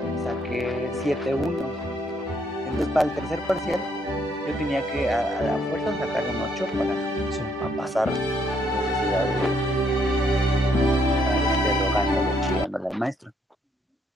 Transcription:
0.00 1.34 E2 soft
0.00 0.11 E2 soft
0.00 2.69 G3 soft
0.00 0.09 B3 soft
0.00 2.69 E4 soft
0.00 0.47 G4 medium
0.00 0.10 G4 soft
0.00 4.07 G4 soft
0.00 0.47 B4 medium
0.47 0.55 E2 soft
0.47 0.56 B3 soft
0.47 0.56 G4 soft
0.47 1.36 B4 medium
0.47 1.39 D5 medium
0.92 1.01 E2 soft
0.92 1.00 B3 soft
0.92 1.00 G4 soft
1.37 1.46 E2 soft
1.37 2.68 G3 soft
1.37 1.45 B3 soft
1.37 1.45 G4 soft
1.37 2.69 G4 soft
1.37 2.26 B4 soft
1.37 2.69 B4 soft
1.37 2.29 E5 medium
1.82 1.90 E2 soft
1.82 1.91 B3 soft
1.82 1.91 G4 soft
2.27 2.35 E2 soft
2.27 2.36 B3 soft
2.27 2.36 G4 soft
2.27 2.72 F#5 medium
2.27 2.74 A5 medium
2.72 2.80 D2 soft
2.72 4.03 D2 soft
2.72 7.88 G3 soft
2.72 2.81 G3 soft
2.72 7.88 D4 medium
2.72 2.81 D4 soft
2.72 3.19 D5 soft
2.72 3.19 G5 medium
3.18 3.26 D2 soft
3.18 3.26 G3 soft
3.18 3.26 D4 soft
3.18 4.06 G5 medium
3.18 4.07 B5 medium
3.62 3.70 D2 soft
3.62 3.70 G3 soft
3.62 3.70 D4 soft
4.05 4.15 D2 medium
4.05 5.36 G3 soft
4.05 4.14 G3 soft
4.05 5.36 D4 soft
4.05 4.14 D4 soft
4.05 5.37 B4 medium
4.05 5.36 D5 soft
4.05 4.51 D5 medium
4.05 4.52 A5 medium
4.50 4.59 D2 soft
4.50 4.58 G3 soft
4.50 4.58 D4 soft
4.50 5.41 E5 medium
4.50 5.38 G5 medium
4.95 5.04 D2 medium
4.95 5.03 G3 soft
4.95 5.03 D4 soft
5.40 6.69 D2 medium
5.40 5.48 D2 medium
5.40 5.48 G3 soft
5.40 5.49 D4 soft
5.40 6.73 A4 medium
5.40 5.84 A4 medium
5.40 5.84 D5 medium
5.85 5.93 D2 soft
5.85 5.93 G3 soft
5.85 5.93 D4 soft
5.85 6.73 D5 medium
5.85 6.73 F#5 medium
6.28 6.37 D2 medium
6.28 6.36 G3 soft
6.28 6.36 D4 medium
6.72 6.81 D2 medium
6.72 6.81 G3 medium
6.72 8.03 G3 soft
6.72 6.80 D4 soft
6.72 8.03 D4 soft
6.72 8.06 G4 medium
6.72 8.03 D5 soft
6.72 7.61 D5 medium
6.72 7.63 G5 medium
7.16 7.26 D2 medium
7.16 7.25 G3 soft
7.16 7.24 D4 soft
7.60 7.70 D2 medium
7.60 7.68 G3 medium
7.60 7.68 D4 medium
8.05 9.36 C2 medium
8.05 12.64 C2 medium
8.05 12.64 G3 medium
8.05 12.04 C4 medium
8.05 12.64 D4 medium
8.05 10.70 G4 medium
8.05 9.37 A4 medium
8.05 8.49 D5 medium
8.05 8.49 G5 medium
8.50 9.40 F#5 medium
8.50 9.40 A5 medium
9.40 10.71 G3 soft
9.40 10.71 D4 soft
9.40 10.75 G4 medium
9.40 9.85 D5 medium
9.40 10.71 D5 medium
9.40 9.85 G5 medium
9.87 10.74 D5 medium
9.87 10.76 F#5 medium
10.73 12.05 C2 medium
10.73 12.06 E4 medium
10.73 12.64 E4 medium
10.73 11.19 D5 medium
10.73 11.18 G5 loud
11.19 12.09 G5 medium
11.19 12.08 B5 loud
12.08 12.64 G3 medium
12.08 12.64 D4 medium
12.08 12.64 D4 soft
12.08 12.64 D5 medium
12.08 12.55 F#5 medium
12.08 12.54 A5 medium
12.53 12.64 E5 medium
12.53 12.64 G5 loud

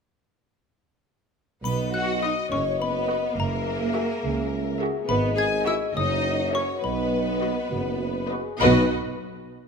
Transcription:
1.64 2.35 B1 medium
1.64 2.36 B1 medium
1.64 1.92 B3 medium
1.64 3.34 F#4 soft
1.64 1.92 B4 soft
1.64 3.35 D#5 soft
1.64 1.92 B5 soft
1.64 triangle soft
1.93 2.22 F#4 medium
1.93 2.22 F#5 soft
1.93 2.21 F#6 soft
2.22 2.31 D#4 medium
2.22 2.45 F#4 soft
2.22 2.45 B4 soft
2.22 2.52 D#5 soft
2.22 2.45 D#5 soft
2.22 2.50 D#6 soft
2.51 3.21 F#1 medium
2.51 2.60 C#4 medium
2.51 2.80 C#5 medium
2.51 2.79 C#6 soft
2.81 3.37 B3 medium
2.81 3.37 B4 medium
2.81 3.35 B5 soft
3.09 3.31 F#4 soft
3.09 3.31 B4 soft
3.09 3.31 D#5 soft
3.37 4.07 F#1 medium
3.37 4.80 A#3 medium
3.37 5.92 G#4 medium
3.37 4.77 A#4 medium
3.37 5.09 E5 medium
3.37 4.77 A#5 medium
3.95 4.16 F#4 medium
3.95 4.16 G#4 soft
3.95 4.17 E5 medium
4.24 4.92 C#2 medium
4.81 5.02 F#4 medium
4.81 5.02 G#4 medium
4.81 5.02 E5 medium
5.08 5.79 G#1 medium
5.08 5.35 B3 medium
5.08 5.17 B4 medium
5.08 5.94 D#5 medium
5.08 5.35 B5 medium
5.37 5.45 G#4 medium
5.37 5.66 G#5 medium
5.37 5.65 G#6 medium
5.65 5.73 E4 medium
5.65 5.88 F#4 medium
5.65 5.88 G#4 medium
5.65 5.88 D#5 medium
5.65 5.74 E5 medium
5.65 5.94 E6 medium
5.95 6.66 F#1 medium
5.95 6.52 D#4 medium
5.95 7.67 F#4 medium
5.95 6.84 C#5 medium
5.95 6.52 D#5 medium
5.95 6.51 D#6 medium
6.52 6.61 C#4 medium
6.52 6.76 F#4 medium
6.52 6.76 A#4 medium
6.52 6.83 C#5 medium
6.52 6.75 E5 medium
6.52 6.82 C#6 medium
6.83 7.55 B1 medium
6.83 8.28 B3 medium
6.83 8.28 B4 medium
6.83 7.66 D#5 soft
6.83 8.28 B5 soft
7.41 7.64 F#4 soft
7.41 7.64 B4 soft
7.41 7.64 D#5 medium
7.71 8.43 F#1 medium
7.71 8.44 F#1 medium
7.71 7.99 F#4 medium
8.01 8.30 B4 medium
8.30 8.53 F#4 medium
8.30 8.60 G#4 medium
8.30 8.53 B4 medium
8.30 8.53 D#5 medium
8.60 8.93 B1 medium
8.60 8.86 B1 medium
8.60 8.93 B3 medium
8.60 8.85 D#4 medium
8.60 8.93 F#4 medium
8.60 8.93 B4 medium
8.60 8.85 B4 medium
8.60 8.93 B4 medium
8.60 8.93 D#5 medium
8.60 8.93 B5 medium

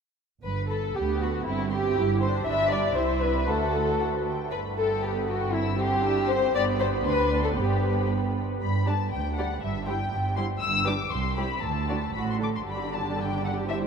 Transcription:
0.43 0.86 G1 soft
0.43 0.87 G2 soft
0.43 0.68 B4 medium
0.69 0.95 A4 medium
0.69 0.77 B5 soft
0.95 1.38 D2 soft
0.95 1.43 B3 soft
0.95 1.21 G4 medium
1.22 1.47 F#4 medium
1.22 1.30 B5 soft
1.46 1.88 G1 medium
1.46 1.88 G2 medium
1.46 1.96 C4 medium
1.46 1.71 E4 medium
1.71 2.21 G4 medium
1.71 1.79 C6 soft
1.96 2.38 G1 medium
1.96 2.38 G2 medium
1.96 2.21 E4 soft
2.21 2.97 D4 medium
2.21 2.46 C5 medium
2.21 2.29 C6 soft
2.46 2.93 G1 medium
2.46 2.93 G2 medium
2.46 2.71 E5 medium
2.46 2.93 B5 medium
2.71 2.96 D5 medium
2.96 3.47 C2 medium
2.96 3.48 C2 medium
2.96 3.47 E4 soft
2.96 3.22 C5 medium
2.96 3.48 E5 soft
3.22 3.48 B4 medium
3.47 4.31 D2 soft
3.47 4.32 D2 soft
3.47 4.24 F#4 soft
3.47 4.26 A4 medium
3.47 3.94 F#5 soft
3.99 4.07 F#5 soft
4.27 4.52 G5 soft
4.51 6.50 G1 soft
4.51 6.50 G2 soft
4.51 4.59 B4 medium
4.51 4.75 B5 soft
4.78 5.03 A4 medium
4.78 5.04 G5 soft
5.03 5.50 B3 soft
5.03 5.29 G4 medium
5.03 5.29 B5 soft
5.29 5.54 F#4 medium
5.29 5.54 G5 soft
5.54 6.04 C4 soft
5.54 5.79 E4 medium
5.54 5.78 E6 soft
5.80 6.28 G4 medium
5.80 6.05 C6 soft
6.04 6.29 D4 medium
6.04 6.29 E6 soft
6.27 6.54 C4 medium
6.27 6.54 C5 medium
6.27 6.53 C6 soft
6.54 7.01 G1 medium
6.54 7.01 G2 medium
6.54 7.04 B3 medium
6.54 6.63 D5 medium
6.54 7.00 B5 medium
6.80 6.88 C5 medium
7.04 7.56 D2 medium
7.04 7.56 D4 medium
7.04 7.42 B4 medium
7.04 7.56 C6 medium
7.44 7.49 A4 medium
7.56 8.41 G1 soft
7.56 8.41 G2 soft
7.56 8.34 B3 soft
7.56 8.07 G4 soft
7.56 8.40 B5 soft
8.61 9.03 G1 medium
8.61 9.03 G2 medium
8.61 8.85 B5 medium
8.86 8.95 G3 soft
8.86 8.95 D4 soft
8.86 8.94 G4 soft
8.86 8.95 D5 soft
8.86 9.11 A5 medium
9.10 9.53 D2 medium
9.10 9.53 D2 soft
9.10 9.35 G5 medium
9.36 9.46 G3 soft
9.36 9.46 D4 soft
9.36 9.46 G4 soft
9.36 9.46 D5 soft
9.36 9.61 F#5 medium
9.62 10.03 G1 medium
9.62 10.03 G2 medium
9.62 9.86 E5 medium
9.86 9.96 G3 soft
9.86 9.96 E4 soft
9.86 9.95 G4 soft
9.86 9.95 C5 soft
9.86 10.35 G5 medium
10.12 10.53 G1 medium
10.12 10.53 G2 medium
10.36 10.45 G3 soft
10.36 10.45 E4 soft
10.36 10.44 G4 soft
10.36 10.45 C5 soft
10.36 10.44 C6 medium
10.61 11.03 G1 medium
10.61 11.03 G2 medium
10.61 10.85 E6 medium
10.85 10.95 G3 medium
10.85 10.95 D4 soft
10.85 10.93 G4 soft
10.85 10.93 B4 medium
10.85 11.11 D6 medium
11.11 11.54 C2 medium
11.11 11.37 C6 medium
11.36 11.46 G3 soft
11.36 11.46 E4 soft
11.36 11.45 G4 soft
11.36 11.45 C5 soft
11.36 11.62 B5 medium
11.62 12.06 D2 medium
11.62 12.14 A5 medium
11.89 11.97 D3 soft
11.89 11.97 D4 soft
11.89 11.97 F#4 soft
11.89 11.97 D5 soft
12.14 12.58 A1 soft
12.14 12.58 A2 soft
12.14 12.39 F#4 soft
12.14 12.27 B5 medium
12.30 12.35 C6 medium
12.40 12.48 D3 soft
12.40 12.48 D4 soft
12.40 12.48 A4 soft
12.40 12.47 D6 medium
12.55 12.60 C6 soft
12.66 13.87 G1 medium
12.66 13.87 G2 soft
12.66 13.65 D3 soft
12.66 13.65 D4 soft
12.66 13.87 G4 soft
12.66 13.65 D5 soft
12.66 12.93 B5 medium
12.93 13.18 A5 medium
13.20 13.45 G5 medium
13.45 13.53 F#5 medium
13.68 13.87 G3 medium
13.68 13.87 E4 soft
13.68 13.87 C5 medium
13.68 13.76 E5 medium

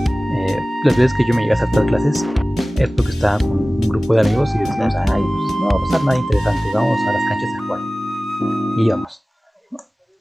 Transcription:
0.00 0.60 G1 medium
0.00 1.00 A#3 medium
0.00 0.97 D4 medium
0.00 0.98 F4 medium
0.00 0.98 G4 medium
0.06 2.57 A#5 medium
0.06 kick loud
0.06 closed hi-hat medium
0.06 muted conga soft
0.48 closed hi-hat medium
0.48 muted conga soft
0.90 1.22 G1 medium
0.90 snare loud
0.90 closed hi-hat medium
0.90 high conga medium
1.32 closed hi-hat medium
1.32 low conga medium
1.53 2.00 A#1 medium
1.72 2.79 A#3 medium
1.72 2.79 D4 medium
1.72 2.80 F4 medium
1.72 2.80 G4 medium
1.72 closed hi-hat medium
1.72 muted conga soft
1.72 low conga medium
2.15 muted fingered electric bass stroke soft
2.15 closed hi-hat medium
2.15 muted conga medium
2.36 2.52 G1 medium
2.36 kick medium
2.57 snare medium
2.57 closed hi-hat medium
2.57 high conga medium
2.76 kick medium
2.76 closed hi-hat medium
2.76 high conga medium
2.98 3.30 E1 medium
2.98 kick medium
2.98 open hi-hat medium
3.39 4.04 F1 medium
3.39 4.46 G#3 medium
3.39 4.46 C4 medium
3.39 4.47 D#4 medium
3.39 4.47 G4 medium
3.39 kick loud
3.39 closed hi-hat medium
3.39 muted conga soft
3.82 closed hi-hat medium
4.03 closed hi-hat soft
4.23 4.56 G#1 medium
4.23 5.05 G5 medium
4.23 snare loud
4.23 closed hi-hat medium
4.23 high conga medium
4.65 closed hi-hat medium
4.65 low conga medium
4.86 5.34 G1 medium
5.07 6.13 G#3 medium
5.07 6.13 C4 medium
5.07 6.14 D#4 medium
5.07 6.14 G4 medium
5.07 6.29 C6 loud
5.07 kick medium
5.07 closed hi-hat medium
5.07 muted conga soft
5.49 muted fingered electric bass stroke soft
5.49 closed hi-hat medium
5.49 muted conga medium
5.70 5.86 F1 medium
5.70 kick medium
5.90 snare medium
5.90 closed hi-hat medium
5.90 high conga medium
6.11 closed hi-hat medium
6.11 high conga medium
6.32 6.64 A1 medium
6.32 6.72 A#5 medium
6.32 kick medium
6.32 open hi-hat medium
6.55 snare soft
6.73 7.80 A#2 medium
6.73 7.80 G#3 medium
6.73 7.80 C4 medium
6.73 7.80 D#4 medium
6.73 6.81 E4 medium
6.73 7.61 A#5 loud
6.81 7.84 F4 medium
7.59 9.05 D#6 medium
8.40 9.05 A#2 medium
8.40 9.05 G#3 medium
8.40 9.05 C4 medium
8.40 9.05 D#4 medium
8.40 9.05 F4 medium

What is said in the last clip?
eh, las veces que yo me llegué a saltar clases es porque estaba con un grupo de amigos y decíamos, ay, pues no va a pasar nada interesante, vamos a las canchas a jugar fútbol. Y íbamos.